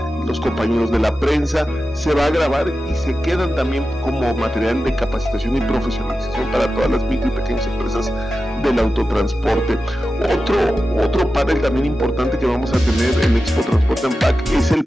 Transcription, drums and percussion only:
12.74 kick loud
12.74 crash loud
12.74 shaker soft
12.98 open hi-hat loud
12.98 shaker medium
13.12 shaker soft
13.23 kick loud
13.23 clap loud
13.23 shaker soft
13.48 open hi-hat loud
13.48 shaker medium
13.62 shaker soft
13.72 kick loud
13.72 shaker soft
13.97 open hi-hat loud
13.97 shaker medium
14.11 shaker soft
14.21 kick loud
14.21 clap loud
14.21 shaker soft
14.46 open hi-hat loud
14.46 shaker medium
14.60 shaker soft
14.70 kick loud
14.70 shaker soft

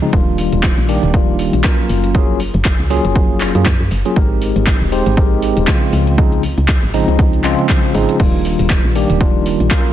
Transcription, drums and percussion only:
0.13 kick loud
0.13 closed hi-hat medium
0.38 open hi-hat loud
0.52 closed hi-hat soft
0.63 kick loud
0.63 clap loud
0.63 closed hi-hat medium
0.78 closed hi-hat soft
0.89 open hi-hat medium
1.03 closed hi-hat soft
1.14 kick loud
1.14 closed hi-hat medium
1.39 open hi-hat loud
1.53 closed hi-hat soft
1.64 kick loud
1.64 clap loud
1.64 closed hi-hat medium
1.89 open hi-hat medium
2.04 closed hi-hat medium
2.15 kick loud
2.15 closed hi-hat medium
2.40 open hi-hat loud
2.54 closed hi-hat soft
2.65 kick loud
2.65 clap loud
2.65 closed hi-hat medium
2.79 closed hi-hat soft
2.90 open hi-hat medium
3.05 closed hi-hat medium
3.16 kick loud
3.16 closed hi-hat medium
3.41 clap medium
3.41 open hi-hat loud
3.55 closed hi-hat medium
3.66 kick loud
3.66 clap loud
3.66 closed hi-hat medium
3.91 open hi-hat medium
4.05 closed hi-hat medium
4.16 kick loud
4.16 closed hi-hat medium
4.42 open hi-hat loud
4.56 closed hi-hat medium
4.67 kick medium
4.67 clap loud
4.67 closed hi-hat medium
4.81 closed hi-hat soft
4.92 open hi-hat medium
5.06 closed hi-hat medium
5.17 kick loud
5.17 closed hi-hat medium
5.42 open hi-hat loud
5.57 closed hi-hat medium
5.67 kick loud
5.67 clap loud
5.67 closed hi-hat medium
5.93 open hi-hat medium
6.07 closed hi-hat medium
6.18 kick loud
6.18 closed hi-hat medium
6.32 closed hi-hat soft
6.43 open hi-hat loud
6.58 closed hi-hat medium
6.68 kick loud
6.68 clap loud
6.68 closed hi-hat medium
6.83 closed hi-hat soft
6.94 open hi-hat medium
7.08 closed hi-hat medium
7.19 kick loud
7.19 closed hi-hat medium
7.33 closed hi-hat soft
7.44 clap medium
7.44 open hi-hat loud
7.58 closed hi-hat medium
7.69 kick loud
7.69 clap loud
7.69 closed hi-hat medium
7.84 closed hi-hat soft
7.95 open hi-hat medium
8.09 closed hi-hat medium
8.20 kick loud
8.20 closed hi-hat medium
8.20 crash medium
8.45 open hi-hat loud
8.59 closed hi-hat medium
8.70 kick loud
8.70 clap loud
8.70 closed hi-hat medium
8.85 closed hi-hat soft
8.95 open hi-hat medium
9.10 closed hi-hat medium
9.21 kick loud
9.21 closed hi-hat medium
9.46 open hi-hat loud
9.60 closed hi-hat medium
9.71 kick loud
9.71 clap loud
9.71 closed hi-hat medium

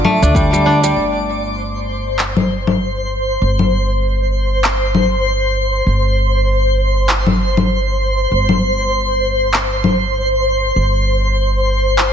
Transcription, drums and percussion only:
0.05 low conga medium
0.23 shaker medium
0.35 kick medium
0.35 shaker medium
0.54 shaker soft
0.84 shaker medium
2.19 clap medium
2.37 low conga medium
2.67 low conga medium
3.59 low conga medium
4.64 clap medium
4.95 low conga medium
7.09 clap medium
7.27 low conga medium
7.57 low conga medium
8.49 low conga medium
9.54 clap medium
9.84 low conga medium
11.98 clap medium

